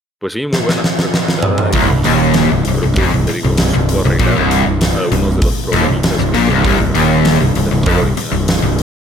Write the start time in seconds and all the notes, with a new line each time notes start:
0.53 snare
0.69 snare
0.84 snare
0.99 snare
1.14 snare
1.28 snare
1.43 mid tom
1.58 mid tom
1.73 C1 C2, kick, open hi-hat
1.90 C1 C2
2.04 D#1 D#2, open hi-hat
2.34 snare, open hi-hat
2.52 C1 C2
2.65 C1 C2, open hi-hat
2.83 C1 C2
2.96 F1 F2, kick, open hi-hat
3.14 C1 C2
3.27 muted distorted electric guitar stroke, muted fingered electric bass stroke, muted overdriven electric guitar stroke, open hi-hat
3.44 C1 C2
3.57 snare, open hi-hat
3.74 C1 C2
3.89 open hi-hat
4.05 C1 C2
4.19 A#1 A#2, kick, open hi-hat
4.35 C1 C2
4.51 open hi-hat
4.66 C1 C2
4.81 snare, open hi-hat
5.11 C1 C2, open hi-hat
5.42 kick, open hi-hat
5.73 D#1 D#2, snare, open hi-hat
5.89 C1 C2
6.03 snare, open hi-hat
6.18 C1 C2
6.34 A#1 A#2, open hi-hat
6.50 C1 C2
6.65 C1 C2, kick, open hi-hat
6.79 C1 C2
6.94 D#1 D#2, open hi-hat
7.25 snare, open hi-hat
7.41 C1 C2
7.55 C1 C2, open hi-hat
7.71 C1 C2
7.86 F1 F2, kick, open hi-hat
8.02 C1 C2
8.17 muted fingered electric bass stroke, muted distorted electric guitar stroke, muted overdriven electric guitar stroke, open hi-hat
8.32 C1 C2
8.48 snare, open hi-hat
8.62 C1 C2
8.79 open hi-hat